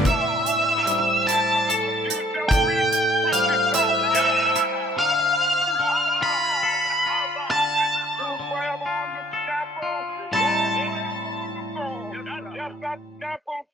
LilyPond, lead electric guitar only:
\new Staff \with { instrumentName = "Lead electric guitar" } { \time 6/8 \key a \minor \tempo 4. = 48 e''4. a''4. | g''4 f''8 e''4 r8 | f''4. b''4. | a''2~ a''8 r8 |
a''2. | }